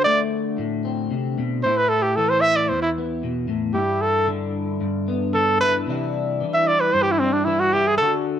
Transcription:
Already playing: clean electric guitar D3 F#4
0.04 clean electric guitar A3, trumpet D5
0.58 clean electric guitar A2
0.85 clean electric guitar C4
1.11 clean electric guitar C3
1.38 clean electric guitar B2
1.63 clean electric guitar A2 E4, trumpet C5
1.77 trumpet B4
1.89 trumpet A4
2.02 trumpet G4
2.16 clean electric guitar E3, trumpet A4
2.29 trumpet C5
2.41 trumpet E5
2.56 trumpet D5
2.68 clean electric guitar E2, trumpet C5
2.82 trumpet E4
2.98 clean electric guitar B3
3.23 clean electric guitar B2
3.48 clean electric guitar A2
3.74 clean electric guitar G2 E4, trumpet G4
4.01 trumpet A4
4.27 clean electric guitar D3
4.81 clean electric guitar G2
5.08 clean electric guitar B3
5.34 clean electric guitar D3, trumpet A4
5.60 clean electric guitar E4, trumpet B4
5.87 clean electric guitar C3 E3 G3 D4 E4
6.41 clean electric guitar E3
6.54 trumpet E5
6.67 trumpet D5
6.80 trumpet B4
6.93 clean electric guitar G2, trumpet C5
7.02 trumpet G4
7.12 trumpet E4
7.19 clean electric guitar G3, trumpet C4
7.33 trumpet D4
7.45 clean electric guitar E3, trumpet E4
7.60 trumpet F#4
7.73 clean electric guitar E4, trumpet G4
7.87 trumpet G#4
7.98 clean electric guitar D3, trumpet A4
8.02 clean electric guitar F#4

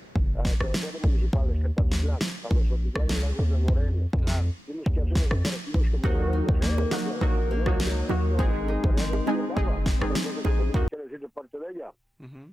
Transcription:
Already playing: downlifter
0.15 808-style bass F#1, kick
0.45 kick, snare
0.60 808-style bass G#1, cross-stick
0.74 snare
1.04 808-style bass A#1, kick
1.33 808-style bass D#2, kick
1.78 808-style bass D#2, kick
1.92 snare
2.21 snare
2.51 808-style bass A#1, kick
2.96 808-style bass C#2, kick, cross-stick
3.09 snare
3.39 808-style bass D#2
3.68 808-style bass F2, kick
4.13 808-style bass F2, kick
4.27 snare
4.86 808-style bass D#2, kick
5.15 kick, snare
5.31 808-style bass F2, cross-stick
5.45 snare
5.74 808-style bass A#1, kick
6.03 808-style bass D#2, nylon-string guitar D#3, synth stab F#3 A#3 D#4 F#4, kick
6.33 nylon-string guitar D#4
6.49 808-style bass D#2, kick
6.62 nylon-string guitar A#3, snare
6.78 high bongo
6.91 synth stab F#3 A#3 D#4 F#4, snare, high bongo
7.21 808-style bass A#1, synth stab F#3 A#3 D#4 F#4, nylon-string guitar A#4, kick
7.51 nylon-string guitar A#3
7.66 808-style bass C#2, synth stab F#3 A#3 D#4 F#4, kick, cross-stick
7.80 nylon-string guitar D#4, snare
8.09 808-style bass D#2, synth stab F#3 A#3 D#4 F#4, nylon-string guitar A#4, high bongo, low bongo
8.38 808-style bass G#1, synth stab G#3 C4 D#4 G#4, nylon-string guitar G#3, kick
8.68 nylon-string guitar D#4
8.84 808-style bass G#1, kick
8.97 nylon-string guitar C4, snare
9.13 high bongo
9.27 synth stab G#3 C4 D#4 G#4, nylon-string guitar D#4, high bongo
9.56 808-style bass F#1, synth stab G#3 C4 D#4 G#4, nylon-string guitar G#4, kick
9.86 nylon-string guitar C4, kick, snare
10.01 808-style bass G#1, synth stab G#3 C4 D#4 G#4, cross-stick
10.15 nylon-string guitar D#4, snare
10.45 808-style bass A#1, synth stab G#3 C4 D#4 G#4, nylon-string guitar G#4, kick, high bongo, low bongo
10.74 808-style bass D#2, nylon-string guitar D#3, synth stab F#3 A#3 D#4 F#4, kick

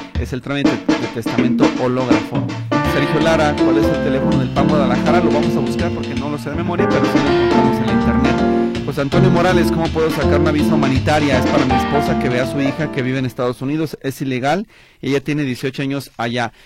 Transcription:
0.15 kick
0.65 snare
0.89 snare
1.02 snare, hi-hat pedal
1.26 snare
1.38 high tom
1.62 snare
1.75 snare
1.99 snare
2.10 snare, hi-hat pedal
2.35 floor tom
2.48 snare
2.71 grand piano D3 D4, snare
2.84 upright bass D2, grand piano F3 A3 C4 E4, kick, crash
3.21 upright bass F2, kick, hi-hat pedal, ride
3.45 ride
3.57 upright bass E2, grand piano E3 E4, kick, hi-hat pedal, ride
3.82 grand piano C3 C4, kick, ride
3.94 upright bass D2, kick, ride
4.21 grand piano F#3 A3 C4 E4
4.32 upright bass C2, kick, hi-hat pedal, ride
4.56 grand piano F#3 A3 C4 E4, kick, ride
4.69 upright bass A1, kick, ride
4.93 snare
5.06 upright bass G1, grand piano A3 A#3 C4 F4, kick, ride
5.30 snare, ride
5.42 upright bass D2, kick, hi-hat pedal, ride
5.55 upright bass A#1
5.66 upright bass G1, ride
5.79 upright bass G2, kick, hi-hat pedal, ride
6.03 ride
6.16 upright bass A#2, kick, ride
6.53 upright bass G#2, floor tom
6.66 floor tom
6.78 grand piano G#3 C4 D4 G4, muted upright bass stroke, floor tom
6.90 upright bass F2, grand piano C3 C4, snare, hi-hat pedal
7.03 snare
7.14 grand piano D3 D4, snare
7.26 upright bass D#2, grand piano F3 F4, kick, crash
7.50 grand piano G3 A3 A#3 D4 F4 A4, snare, ride
7.63 upright bass A#1, hi-hat pedal
7.76 upright bass G1
7.87 upright bass D#1, grand piano G3 A#3 D4 G4, ride
8.00 upright bass D2, kick, hi-hat pedal
8.24 grand piano F3 F4, snare, ride
8.37 upright bass D#2, grand piano G3 A#3 C#4 F4, kick, ride
8.75 upright bass A#1, kick, hi-hat pedal, ride
8.99 muted upright bass stroke, ride
9.12 upright bass C#2, grand piano G3 A#3 C#4 F4, kick, ride
9.23 upright bass A#1
9.35 upright bass G1, ride
9.48 upright bass D2, grand piano F3 A3 C4 E4, kick, ride
9.85 upright bass E2, kick, hi-hat pedal, ride
9.98 snare
10.09 snare, ride
10.21 upright bass F2, grand piano F3 A3 C4 F4, kick, hi-hat pedal, ride
10.46 ride
10.58 upright bass A2, grand piano F3 A3 C4 E4, kick, ride
10.82 snare, ride
10.95 upright bass G2, kick, hi-hat pedal, ride
11.07 snare
11.20 snare, ride
11.31 upright bass F2, grand piano F3 A3 C4 F4, snare, hi-hat pedal
11.45 snare
11.57 snare
11.69 upright bass E2, grand piano G3 A#3 D4 G4 G5, kick, crash
11.94 grand piano F4 F5
12.05 upright bass D2, kick, hi-hat pedal, ride
12.30 grand piano E4 E5, muted upright bass stroke, ride
12.43 upright bass G1, kick, hi-hat pedal, ride
12.58 grand piano C#5
12.66 grand piano D4 D5, snare, ride
12.79 upright bass A1, grand piano G3 A3 D4 E4, kick, ride
13.04 ride
13.16 upright bass E2, kick, hi-hat pedal, ride
13.28 snare
13.41 muted upright bass stroke, snare
13.53 upright bass D2, kick, hi-hat pedal, ride
13.78 kick, ride

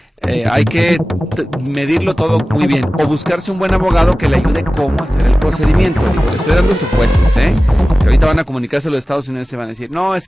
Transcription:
0.24 acid bass F#2, kick
0.34 acid bass E3
0.45 acid bass A2, open hi-hat
0.56 acid bass A2
0.67 acid bass C#3, kick
0.78 acid bass A2
0.88 acid bass F#3, open hi-hat
0.99 acid bass E3
1.10 acid bass F#2, kick
1.21 acid bass E3
1.32 acid bass A2, kick, open hi-hat
1.53 acid bass E3, kick
1.75 open hi-hat
1.96 acid bass F#2, kick
2.07 acid bass E3
2.18 acid bass A2, open hi-hat
2.29 acid bass A2
2.40 acid bass C#3, kick
2.50 acid bass A2
2.61 acid bass F#3, open hi-hat
2.72 acid bass E3
2.83 acid bass F#2, kick
2.94 acid bass E3
3.04 acid bass A2, kick, open hi-hat
3.26 acid bass E3, kick
3.47 open hi-hat
3.69 detuned saw bass F#1, acid bass F#2, kick, riser
3.80 acid bass E3
3.90 detuned saw bass F#1, acid bass A2, open hi-hat
4.01 detuned saw bass F#1, acid bass A2
4.12 acid bass C#3, kick
4.23 detuned saw bass C#2, acid bass A2
4.34 acid bass F#3, open hi-hat
4.44 detuned saw bass F#1, acid bass E3
4.55 acid bass F#2, kick
4.66 detuned saw bass F#1, acid bass E3
4.77 acid bass A2, kick, open hi-hat
4.88 detuned saw bass C#2
4.98 acid bass E3, kick
5.09 detuned saw bass F#1
5.20 detuned saw bass F#1, open hi-hat
5.42 detuned saw bass F#1, acid bass F#2, kick
5.52 acid bass E3
5.63 detuned saw bass F#1, acid bass A2, open hi-hat
5.74 detuned saw bass F#1, acid bass A2
5.85 acid bass C#3, kick
5.96 detuned saw bass C#2, acid bass A2
6.06 acid bass F#3, open hi-hat
6.17 detuned saw bass F#1, acid bass E3
6.28 acid bass F#2, kick
6.39 acid bass E3
6.50 detuned saw bass F#1, acid bass F#2, kick, open hi-hat
6.71 acid bass F#3, kick
6.93 detuned saw bass F#1, acid bass A2, open hi-hat
7.03 detuned saw bass F#1
7.14 detuned saw bass F#1, acid bass F#2, kick, closed hi-hat, crash
7.25 acid bass E3, closed hi-hat
7.36 detuned saw bass F#1, acid bass A2, open hi-hat
7.47 detuned saw bass F#1, acid bass A2, closed hi-hat
7.57 acid bass C#3, kick, closed hi-hat
7.68 detuned saw bass C#2, acid bass A2, closed hi-hat
7.79 acid bass F#3, open hi-hat
7.90 detuned saw bass F#1, acid bass E3, closed hi-hat
8.01 acid bass F#2, kick, closed hi-hat
8.11 detuned saw bass F#1, acid bass E3, closed hi-hat
8.22 acid bass A2, open hi-hat
8.33 detuned saw bass C#2, closed hi-hat

